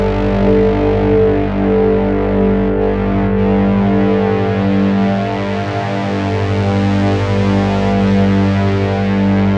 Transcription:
Already playing: G1 G2 A2 G3 D4 G4 A4
0.47 A4

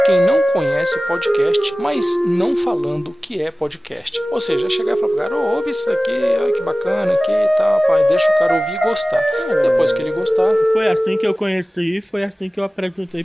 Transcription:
Already playing: C#5
0.58 C5
0.92 A#4
1.25 G#4
1.59 G4
1.95 F4
4.14 A#4
4.49 F#4
4.84 G#4
5.18 A#4
5.87 C5
6.21 C#5
6.38 G#4
6.54 A#4
6.86 C5
7.03 C#5
7.20 D#5
7.83 C#5
8.16 D#5
8.48 F5
8.82 D#5
9.15 D5
9.33 A#4
9.51 C5
9.87 A#4
10.25 A4

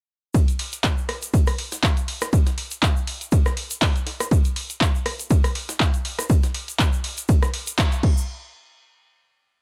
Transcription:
0.34 kick, ride, shaker
0.48 closed hi-hat, shaker
0.59 open hi-hat, ride
0.72 closed hi-hat, shaker
0.84 kick, snare, clap, ride, shaker
0.98 shaker
1.09 cross-stick, open hi-hat, ride
1.22 closed hi-hat, shaker
1.34 kick, ride, shaker
1.47 cross-stick, open hi-hat, ride, shaker
1.58 open hi-hat, ride
1.72 snare, closed hi-hat, shaker
1.83 kick, snare, clap, ride, shaker
1.97 closed hi-hat, shaker
2.08 open hi-hat, ride
2.21 cross-stick, snare, closed hi-hat, shaker
2.33 kick, ride, shaker
2.46 snare, closed hi-hat, shaker
2.58 open hi-hat, ride
2.71 closed hi-hat, shaker
2.82 kick, snare, clap, ride, shaker
2.97 shaker
3.07 open hi-hat, ride
3.21 closed hi-hat, shaker
3.32 kick, ride, shaker
3.46 cross-stick, snare, shaker
3.57 open hi-hat, ride
3.71 closed hi-hat, shaker
3.82 kick, snare, clap, open hi-hat, ride, shaker
3.96 closed hi-hat, shaker
4.07 snare, open hi-hat, ride
4.20 cross-stick, snare, closed hi-hat, shaker
4.31 kick, ride, shaker
4.45 closed hi-hat, shaker
4.56 open hi-hat, ride
4.70 closed hi-hat, shaker
4.81 kick, snare, clap, ride, shaker
4.95 shaker
5.06 cross-stick, open hi-hat, ride
5.20 closed hi-hat, shaker
5.31 kick, ride, shaker
5.44 cross-stick, open hi-hat, ride, shaker
5.55 open hi-hat, ride
5.69 snare, closed hi-hat, shaker
5.80 kick, snare, clap, ride, shaker
5.94 closed hi-hat, shaker
6.05 open hi-hat, ride
6.19 cross-stick, snare, closed hi-hat, shaker
6.30 kick, ride, shaker
6.43 snare, closed hi-hat, shaker
6.54 open hi-hat, ride
6.68 closed hi-hat, shaker
6.79 kick, snare, clap, ride, shaker
6.93 shaker
7.04 open hi-hat, ride
7.17 closed hi-hat, shaker
7.29 kick, ride, shaker
7.43 cross-stick, snare, closed hi-hat, shaker
7.54 open hi-hat, ride
7.67 closed hi-hat, shaker
7.78 kick, snare, clap, open hi-hat, ride, shaker
7.92 closed hi-hat, shaker
8.03 kick, crash
8.17 shaker

